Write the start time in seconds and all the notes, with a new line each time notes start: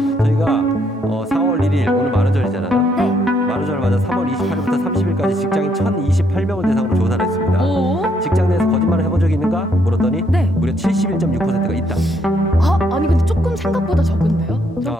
Already playing: C#4
0.19 A2
0.47 C#4
0.75 A2
1.03 A2
1.31 C#4
1.59 G2
1.87 B3
2.15 G2
2.43 G2
2.71 B3
2.99 G2
3.27 B3
3.55 G2
3.83 G2
4.11 B3
4.39 G2
4.67 B3
4.95 G2
5.23 G3
5.52 G3
5.80 G2
6.07 F#2
6.36 F#2
6.64 A3
6.92 F#2
7.20 A3
7.48 F#2
7.76 F#2
8.04 A3
8.32 F#2
8.60 A3
8.88 F#2
9.16 F#2
9.44 A3
9.72 F#2
10.00 A3
10.28 F#2
10.56 E2
10.84 G3
11.12 E2
11.40 G3
11.68 E2
11.96 E2
12.24 G3
12.53 E2
12.81 G3
13.09 E2
13.36 E2
13.65 G3
13.92 E2
14.20 E3
14.49 A2
14.77 B2